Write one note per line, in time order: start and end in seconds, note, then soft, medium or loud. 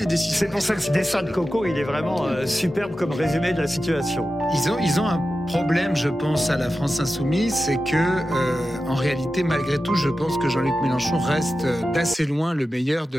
0.01 1.60 A1 soft
0.06 0.85 D#5 medium
0.35 0.76 A3 soft
0.59 1.02 F#4 soft
0.84 1.29 A4 soft
0.84 1.67 D5 medium
1.13 1.56 F#4 soft
1.40 1.83 C4 soft
1.64 2.10 A2 soft
1.64 2.06 C5 medium
1.92 2.36 A3 soft
2.03 3.24 D#5 medium
2.20 2.63 F#4 soft
2.45 2.89 A4 soft
2.71 3.15 F#4 soft
2.99 3.26 C4 soft
3.23 4.78 A#1 soft
3.23 4.03 F5 medium
3.50 3.93 F3 soft
3.77 4.20 F4 soft
4.00 4.45 D4 soft
4.00 4.42 G5 medium
4.29 4.72 D5 soft
4.40 4.81 A5 medium
4.54 4.97 F4 soft
4.77 5.22 F2 soft
4.77 5.57 G5 medium
5.07 5.49 F3 soft
5.31 5.74 F4 soft
5.54 5.99 D4 soft
5.54 6.35 F5 medium
5.83 6.26 D5 soft
6.09 6.37 F4 soft
6.34 7.90 A1 soft
6.34 7.54 D#5 medium
6.63 7.05 F3 soft
6.89 7.31 F4 soft
7.16 7.58 C4 soft
7.42 7.84 C5 soft
7.52 7.93 G5 medium
7.69 8.10 F4 soft
7.93 9.46 A1 soft
7.93 8.33 A5 medium
8.22 8.62 F3 soft
8.32 9.48 C6 medium
8.48 8.88 F4 soft
8.73 9.14 C4 soft
8.98 9.39 C5 soft
9.25 9.50 F4 soft
9.49 11.01 A#1 soft
9.49 9.89 D6 medium
9.78 10.19 F3 soft
9.88 10.28 C6 medium
10.02 10.44 A#4 soft
10.28 10.70 F4 soft
10.28 10.67 A#5 medium
10.55 10.96 A#4 soft
10.66 11.05 A5 medium
10.79 11.21 A#3 soft
11.05 11.48 F2 soft
11.05 11.84 G5 medium
11.32 11.74 F3 soft
11.59 12.01 A#4 soft
11.83 12.14 F4 soft
11.83 12.14 F5 medium
12.11 12.14 A#4 soft